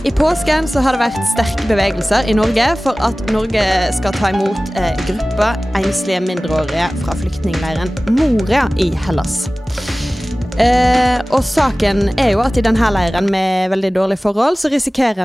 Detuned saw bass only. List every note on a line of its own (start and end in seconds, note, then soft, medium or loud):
0.10 0.68 G1 loud
0.73 0.81 G1 medium
1.16 1.23 G2 medium
1.37 1.74 D2 medium
1.80 2.38 G1 loud
2.44 2.51 G1 medium
2.97 3.11 C2 medium
3.18 3.25 G1 loud
3.29 3.43 D1 loud
3.50 4.08 B1 loud
4.14 4.21 B1 medium
4.56 4.64 F#1 medium
4.78 5.15 F#1 loud
5.20 5.79 B1 loud
5.84 5.91 B1 medium
6.48 6.71 B1 medium
6.69 6.84 A1 medium
6.90 7.49 D2 loud
7.54 7.62 D2 medium
7.97 8.04 D1 medium
8.18 8.55 A1 medium
8.61 9.19 D2 loud
9.24 9.32 D2 medium
9.78 9.92 F#2 medium
9.99 10.06 D2 loud
10.10 10.24 A1 loud
10.31 10.89 A#1 loud
10.95 11.02 A#1 medium
11.37 11.45 F1 medium
11.59 11.96 F1 medium
12.01 12.60 A#1 loud
12.65 12.88 A#1 medium
12.86 13.01 F1 medium
13.07 13.15 F1 medium